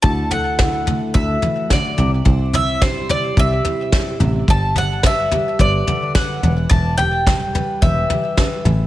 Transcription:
<<
  \new Staff \with { instrumentName = "Mandolin" } { \time 4/4 \key d \mixolydian \tempo 4 = 108 a''8 fis''4. e''4 d''8. r16 | r8 e''8 c''8 d''8 e''4. r8 | a''8 fis''8 e''4 d''4 fis''8. r16 | a''8 g''4. e''4. r8 | }
  \new Staff \with { instrumentName = "Steel-string acoustic guitar" } { \time 4/4 \key d \mixolydian << { <a e' fis' a'>8 a'8 e'4 fis'4. r8 | c''8 e'4 g'8 c''8 e'8 g'8 r8 | r8 d''8 b'4 b'8 b'8 b'8 r8 | e''8 g'4 b'8 b'8 g'8 b'8 r8 | } \\ { d4. a4 e8 d8 c8~ | c4 g4 c4. c8 | g4. g'4 d4 e8~ | e4 g4 e4. e8 | } >> }
  \new Staff \with { instrumentName = "Picked electric bass" } { \clef bass \time 4/4 \key d \mixolydian d,2 d,8 r4 c,8 | c,2 c,8 r4 a,,8 | g,,2 g,,8 r4 e,,8 | e,,2 e,,8 r4 a,,8 | }
  \new DrumStaff \with { instrumentName = "Drums" } \drummode { \time 4/4 <bd tomfh>8 tomfh8 <bd sn tomfh>8 tomfh8 <bd tomfh>8 tomfh8 <bd sn tomfh>8 tomfh8 | <bd tomfh>8 tomfh8 <bd sn tomfh>8 tomfh8 <bd tomfh>8 tomfh8 <bd sn tomfh>8 tomfh8 | <bd tomfh>8 tomfh8 <bd sn tomfh>8 tomfh8 <bd tomfh>8 tomfh8 <bd sn tomfh>8 tomfh8 | <bd tomfh>8 tomfh8 <bd sn tomfh>8 tomfh8 <bd tomfh>8 tomfh8 <bd sn tomfh>8 tomfh8 | }
>>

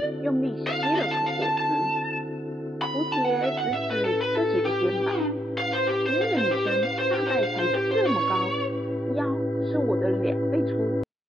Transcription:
<<
  \new Staff \with { instrumentName = "Lead electric guitar" } { \time 12/8 \key a \dorian \tempo 4. = 65 r4 f''16 a''16 f''16 a''16 f''16 a''16 a''4 r4 b''8 a''16 fis''16 e''16 fis''16 | e''16 b'16 a'16 b'16 a'8 g'4 r8 f''16 c''16 g'16 c''16 f''16 c''16 g'16 c''16 f''16 c''16 g'16 c''16 | f''16 c''16 g'16 c''16 cis''4 r1 | }
  \new Staff \with { instrumentName = "Tonewheel organ" } { \time 12/8 \key a \dorian <d c' e' fis' a'>1. | <a, cis' e' g' b'>1. | <bes, d' f' gis' c''>8 <a, cis' e' g' b'>1~ <a, cis' e' g' b'>4. | }
>>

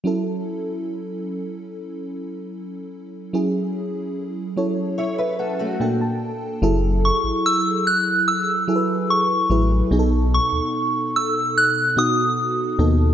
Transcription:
<<
  \new Staff \with { instrumentName = "Synth bell" } { \time 4/4 \key fis \minor \tempo 4 = 73 r1 | r1 | r8 cis'''8 e'''8 fis'''8 e'''4 cis'''8. r16 | r8 cis'''4 e'''8 fis'''8 dis'''4 r8 | }
  \new Staff \with { instrumentName = "Steel-string acoustic guitar" } { \time 4/4 \key fis \minor r1 | r2 <e' cis''>16 b'16 <cis' a'>16 <a fis'>8 r8. | r1 | r1 | }
  \new Staff \with { instrumentName = "FM electric piano" } { \time 4/4 \key fis \minor << { r1 | r4. cis''8 e''16 e''16 fis''8 g''16 a''8. | r1 | r1 | } \\ { <fis cis' e' a'>1 | <fis cis' e' gis'>4. <fis cis' e' a'>4. <ais, ais d' a'>4 | <fis e' gis' a'>4. r4 <fis e' gis' a' b'>4 <fis e' gis' b'>8 | <b, b dis' gis' a'>4. r4 <b, b dis' fis'>4 <b, b dis' a'>8 | } >> }
  \new Staff \with { instrumentName = "Analog synth bass" } { \clef bass \time 4/4 \key fis \minor r1 | r1 | fis,,8. a,,16 r2 r8 a,,8 | b,,8. dis,16 r2 r8 dis,8 | }
>>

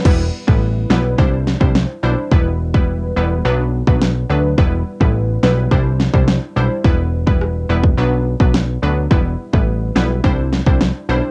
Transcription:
<<
  \new Staff \with { instrumentName = "Synth pluck" } { \time 4/4 \key e \minor \tempo 4 = 106 <g b e' b'>16 r8 <g b e' b'>8. <g b e' b'>8 <g d' e' c''>16 r8 <g d' e' c''>16 r8 <g d' e' c''>16 r16 | <g b e' b'>16 r8 <g b e' b'>8. <g b e' b'>8 <fis b d' b'>16 r8 <fis b d' b'>16 r8 <fis b d' b'>16 r16 | <g b e' b'>16 r8 <g b e' b'>8. <g b e' b'>8 <g d' e' c''>16 r8 <g d' e' c''>16 r8 <g d' e' c''>16 r16 | <g b e' b'>16 r8 <g b e' b'>8. <g b e' b'>8 <fis b d' b'>16 r8 <fis b d' b'>16 r8 <fis b d' b'>16 r16 |
<g b e' b'>16 r8 <g b e' b'>8. <g b e' b'>8 <g d' e' c''>16 r8 <g d' e' c''>16 r8 <g d' e' c''>16 r16 | }
  \new Staff \with { instrumentName = "Analog synth bass" } { \clef bass \time 4/4 \key e \minor e,,8 r16 a,,8. b,,8 c,8. c,8 r16 b,,16 r16 | e,,4. e,,8 b,,8. b,,8. d,8 | e,,8 r16 a,,8. b,,8 c,8. c,8 r16 b,,16 r16 | e,,4. e,,8 b,,8. b,,8. d,8 |
e,,8 r16 a,,8. b,,8 c,8. c,8 r16 b,,16 r16 | }
  \new DrumStaff \with { instrumentName = "Drums" } \drummode { \time 4/4 <cymc bd>8. bd16 r8 sn8 bd8 sn16 bd16 sn4 | bd8. bd16 r4 r8. bd16 sn4 | bd8. bd16 r8 sn8 bd8 sn16 bd16 sn4 | bd8. bd16 ss8. bd16 r8. bd16 sn4 |
bd8. bd16 r8 sn8 bd8 sn16 bd16 sn4 | }
>>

